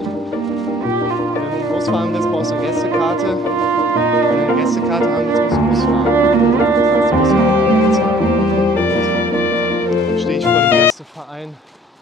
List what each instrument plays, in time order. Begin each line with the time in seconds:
Already playing: grand piano G2 D4 G4 A#4, viola A#4, violin D5
0.04 cello G3
0.14 grand piano D4 G4 A#4
0.31 cello A#3, grand piano D4 G4 A#4, viola A#4, violin D5
0.49 grand piano D4 G4 A#4
0.67 grand piano D4 G4 A#4
0.82 grand piano A#2, cello G4
1.01 grand piano D4 F4 A#4
1.10 cello F4
1.19 grand piano D4 F4 A#4
1.35 grand piano D4 F4 A#4, cello D#4, viola A#4, violin D5
1.52 grand piano D4 F4 A#4
1.62 cello D4
1.70 grand piano D4 F4 A#4
1.87 grand piano A2, cello F4, viola C5, violin D#5
2.05 grand piano D#4 F4 C5
2.13 cello F4
2.22 grand piano D#4 F4 C5
2.39 grand piano A#2, cello D4
2.57 grand piano D4 F4 A#4
2.66 cello D#4
2.75 grand piano D4 F4 A#4
2.91 grand piano D4 F4 A#4, cello F4, viola A#4, violin D5
3.10 grand piano D4 F4 A#4
3.18 cello D4
3.27 grand piano D4 F4 A#4
3.44 grand piano D4 F4 A#4, cello F4, viola A#4, violin D5
3.61 grand piano D4 F4 A#4
3.78 grand piano D4 F4 A#4
3.95 grand piano A#2, cello D#4
4.13 grand piano A#3 F4 A#4
4.23 cello D4
4.30 grand piano A#3 F4 A#4
4.48 grand piano A#3 F4 A#4, cello C4, viola A#4, violin F5
4.64 grand piano A#3 F4 A#4
4.74 cello A#3
4.82 grand piano A#3 F4 A#4
5.00 grand piano A#3 F4 A#4, cello D4, viola A#4, violin F5
5.17 grand piano A#3 F4 A#4
5.27 cello D4
5.34 grand piano A#3 F4 A#4
5.51 grand piano D2, cello A#3
5.70 grand piano A#3 F4 A#4
5.79 cello C4
5.87 grand piano A#3 F4 A#4
6.04 grand piano A#3 F4 A#4, cello D4, viola A#4, violin F5
6.23 grand piano A#3 F4 A#4
6.33 cello A#3
6.40 grand piano A#3 F4 A#4
6.58 grand piano A#3 F4 A#4, cello D4, viola A#4, violin F5
6.76 grand piano A#3 F4 A#4
6.94 grand piano A#3 F4 A#4
7.11 grand piano D#2, cello C4, viola G4, violin C5
7.30 grand piano G3 G4 C5
7.38 cello A#3
7.47 grand piano G3 G4 C5
7.65 grand piano G3 G4 C5, cello A3
7.84 grand piano G3 G4 C5
7.94 cello G3
8.02 grand piano G3 G4 C5
8.20 grand piano E2, cello A#3, viola G4, violin C5
8.38 grand piano G3 G4 C5
8.50 cello G3
8.57 grand piano G3 G4 C5
8.76 grand piano F2, cello G3, viola A#4, violin D5
8.95 grand piano A#3 F4 D5
9.14 grand piano A#3 F4 D5
9.32 cello F3, grand piano A#3 F4 D5, viola A#4, violin D5
9.51 grand piano A#3 F4 D5
9.70 grand piano A#3 F4 D5
9.88 grand piano F2, viola A4, violin C5
10.08 grand piano A3 F4 C5
10.25 grand piano A3 F4 C5
10.43 grand piano A#2, cello F4, violin F5
10.71 grand piano A#3 F4 D5, cello D#4, violin D#5